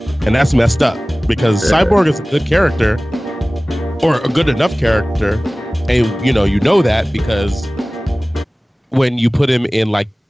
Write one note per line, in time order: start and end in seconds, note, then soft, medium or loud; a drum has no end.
0.00 0.10 A#3 medium
0.00 0.11 D4 medium
0.00 0.11 F4 medium
0.00 0.14 G4 loud
0.06 0.22 D2 medium
0.06 muted clean electric guitar stroke soft
0.06 closed hi-hat medium
0.21 0.60 D#2 loud
0.21 0.68 A#3 medium
0.21 0.43 D4 medium
0.21 0.68 D4 medium
0.21 0.69 F4 medium
0.21 0.43 G4 medium
0.21 0.69 G4 medium
0.21 0.44 A#4 medium
0.21 kick loud
0.21 closed hi-hat medium
0.37 snare soft
0.37 closed hi-hat soft
0.51 kick medium
0.51 closed hi-hat medium
0.65 0.78 D#2 medium
0.65 0.78 D4 medium
0.65 0.79 G4 medium
0.65 0.80 A#4 medium
0.65 closed hi-hat medium
0.79 1.26 A#3 medium
0.79 1.26 D4 medium
0.79 1.26 F4 medium
0.79 1.27 G4 medium
0.79 snare loud
0.94 1.07 D4 medium
0.94 1.08 G4 medium
0.94 1.08 A#4 medium
0.94 closed hi-hat soft
1.08 1.34 D#2 medium
1.08 muted clean electric guitar stroke soft
1.08 closed hi-hat medium
1.22 muted clean electric guitar stroke soft
1.22 kick medium
1.22 closed hi-hat soft
1.37 1.51 D#3 medium
1.37 1.84 A#3 medium
1.37 1.59 D4 medium
1.37 1.84 D4 medium
1.37 1.85 F4 medium
1.37 1.60 G4 loud
1.37 1.85 G4 loud
1.37 1.60 A#4 loud
1.37 closed hi-hat medium
1.53 closed hi-hat soft
1.67 1.80 D#3 medium
1.67 kick loud
1.67 closed hi-hat medium
1.81 1.94 D#2 medium
1.81 1.95 D4 soft
1.81 1.96 G4 medium
1.81 1.97 A#4 medium
1.81 kick medium
1.81 closed hi-hat medium
1.95 2.42 A#3 medium
1.95 2.42 D4 medium
1.95 2.42 F4 medium
1.95 2.43 G4 medium
1.95 muted clean electric guitar stroke soft
1.95 snare loud
2.10 2.23 D#3 loud
2.10 2.23 D4 medium
2.10 2.23 G4 medium
2.10 2.24 A#4 medium
2.10 closed hi-hat soft
2.24 muted clean electric guitar stroke soft
2.24 open hi-hat medium
2.39 2.52 D2 medium
2.39 muted clean electric guitar stroke soft
2.39 closed hi-hat medium
2.52 2.97 D#2 loud
2.52 3.00 A#3 medium
2.52 2.75 D4 medium
2.52 3.01 D4 medium
2.52 3.01 F4 medium
2.52 2.76 G4 medium
2.52 3.01 G4 loud
2.52 2.76 A#4 medium
2.52 kick loud
2.52 closed hi-hat medium
2.52 cowbell medium
2.69 snare soft
2.69 closed hi-hat soft
2.83 muted clean electric guitar stroke soft
2.83 kick loud
2.83 closed hi-hat medium
2.96 3.10 D2 medium
2.96 3.09 D4 soft
2.96 3.10 G4 medium
2.96 3.11 A#4 medium
2.96 closed hi-hat medium
3.10 3.58 A#3 medium
3.10 3.59 D4 medium
3.10 3.59 F4 medium
3.10 3.59 G4 loud
3.10 muted clean electric guitar stroke soft
3.10 snare loud
3.10 cowbell medium
3.25 3.39 D4 medium
3.25 3.39 G4 medium
3.25 3.40 A#4 medium
3.25 closed hi-hat soft
3.41 3.66 D#2 medium
3.41 kick medium
3.41 closed hi-hat medium
3.54 muted clean electric guitar stroke soft
3.54 closed hi-hat soft
3.68 3.95 D#2 medium
3.68 4.16 A#3 medium
3.68 3.91 D4 medium
3.68 4.17 D4 medium
3.68 4.17 F4 medium
3.68 3.91 G4 medium
3.68 3.77 A4 medium
3.68 3.92 A#4 medium
3.68 closed hi-hat medium
3.68 cowbell medium
3.78 4.20 A#4 medium
3.97 muted clean electric guitar stroke soft
3.97 closed hi-hat medium
4.12 4.25 D4 medium
4.12 4.26 G4 medium
4.12 4.26 A#4 medium
4.12 closed hi-hat medium
4.27 4.74 A#3 medium
4.27 4.74 D4 medium
4.27 4.74 F4 medium
4.27 4.75 G4 loud
4.27 muted clean electric guitar stroke soft
4.27 snare medium
4.27 cowbell medium
4.42 4.55 D#3 loud
4.42 4.55 D4 medium
4.42 4.56 G4 medium
4.42 4.56 A#4 medium
4.42 kick loud
4.42 closed hi-hat soft
4.57 muted clean electric guitar stroke soft
4.57 open hi-hat medium
4.71 4.84 D2 medium
4.71 muted clean electric guitar stroke soft
4.71 closed hi-hat medium
4.85 5.24 D#2 loud
4.85 5.32 A#3 medium
4.85 5.07 D4 medium
4.85 5.33 D4 medium
4.85 5.33 F4 medium
4.85 5.07 G4 loud
4.85 5.33 G4 loud
4.85 5.08 A#4 medium
4.85 kick loud
4.85 closed hi-hat loud
4.85 cowbell medium
5.15 kick loud
5.15 closed hi-hat medium
5.29 5.42 D#2 medium
5.29 5.42 D4 medium
5.29 5.43 G4 medium
5.29 5.43 A#4 medium
5.29 closed hi-hat medium
5.43 5.90 A#3 medium
5.43 5.90 D4 medium
5.43 5.91 F4 medium
5.43 5.91 G4 medium
5.43 muted clean electric guitar stroke soft
5.43 snare loud
5.43 cowbell medium
5.57 5.71 D4 medium
5.57 5.71 G4 medium
5.57 5.72 A#4 medium
5.72 5.98 D#2 medium
5.72 muted clean electric guitar stroke soft
5.72 closed hi-hat medium
5.86 muted clean electric guitar stroke soft
5.86 kick medium
5.86 closed hi-hat soft
5.98 6.48 A#3 medium
5.98 6.22 D4 medium
5.98 6.48 D4 medium
5.98 6.49 F4 medium
5.98 6.23 G4 medium
5.98 6.23 A#4 medium
5.98 cowbell medium
6.03 6.49 G4 loud
6.03 closed hi-hat medium
6.19 closed hi-hat soft
6.29 6.57 D2 medium
6.29 muted clean electric guitar stroke soft
6.29 kick loud
6.29 closed hi-hat medium
6.43 6.57 D4 medium
6.43 6.57 G4 medium
6.43 6.58 A#4 medium
6.43 kick medium
6.43 closed hi-hat medium
6.58 7.06 A#3 medium
6.58 7.06 D4 medium
6.58 7.07 F4 medium
6.58 6.67 F#4 medium
6.58 muted clean electric guitar stroke soft
6.58 cowbell medium
6.62 snare loud
6.67 7.10 G4 medium
6.72 6.86 D4 medium
6.72 6.87 G4 medium
6.72 6.87 A#4 medium
6.72 closed hi-hat soft
6.87 7.02 D#2 medium
6.87 muted clean electric guitar stroke soft
6.87 open hi-hat medium
7.02 7.16 D2 medium
7.02 muted clean electric guitar stroke soft
7.02 closed hi-hat medium
7.17 7.62 D#2 medium
7.17 7.64 A#3 loud
7.17 7.40 D4 medium
7.17 7.65 D4 medium
7.17 7.65 F4 medium
7.17 7.40 G4 medium
7.17 7.65 G4 medium
7.17 7.41 A#4 medium
7.17 kick loud
7.17 closed hi-hat medium
7.17 cowbell medium
7.35 closed hi-hat soft
7.48 kick loud
7.48 closed hi-hat medium
7.62 7.75 D2 loud
7.62 7.76 D4 medium
7.62 7.77 G4 medium
7.62 7.77 A#4 medium
7.62 closed hi-hat medium
7.76 8.23 A#3 medium
7.76 8.23 D4 medium
7.76 8.23 F4 medium
7.76 8.24 G4 medium
7.76 muted clean electric guitar stroke soft
7.76 snare loud
7.76 cowbell medium
7.91 8.05 D4 medium
7.91 8.06 G4 medium
7.91 8.06 A#4 medium
7.91 closed hi-hat soft
8.06 8.32 D#2 medium
8.06 kick loud
8.06 closed hi-hat medium
8.20 muted clean electric guitar stroke medium
8.20 closed hi-hat soft
8.34 8.45 D#2 medium
8.34 8.45 A#3 medium
8.34 8.45 D4 medium
8.34 8.45 D4 loud
8.34 8.45 F4 medium
8.34 8.45 G4 medium
8.34 8.45 G4 loud
8.34 8.45 A#4 loud
8.34 closed hi-hat medium
8.34 cowbell medium